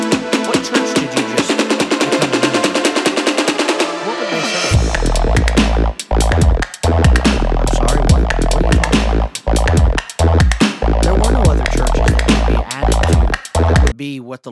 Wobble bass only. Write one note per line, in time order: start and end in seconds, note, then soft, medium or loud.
4.74 4.93 A1 loud
4.95 5.25 E1 loud
5.27 5.88 A1 loud
6.11 6.30 A1 medium
6.32 6.51 E2 loud
6.53 6.61 E1 loud
6.83 7.03 E2 loud
7.04 7.35 B1 loud
7.37 7.66 E1 loud
7.67 8.08 E1 medium
8.09 8.29 A1 loud
8.30 8.61 E1 loud
8.63 9.24 A1 loud
9.47 9.66 A1 medium
9.68 9.87 E2 loud
9.89 9.97 E1 loud
10.19 10.39 E2 loud
10.82 11.43 A1 loud
11.45 11.64 A1 loud
11.66 11.96 E1 loud
11.98 12.59 A1 medium
12.82 13.01 A1 loud
13.03 13.22 E2 loud
13.24 13.32 E1 medium
13.55 13.74 E2 loud
13.76 13.92 B1 medium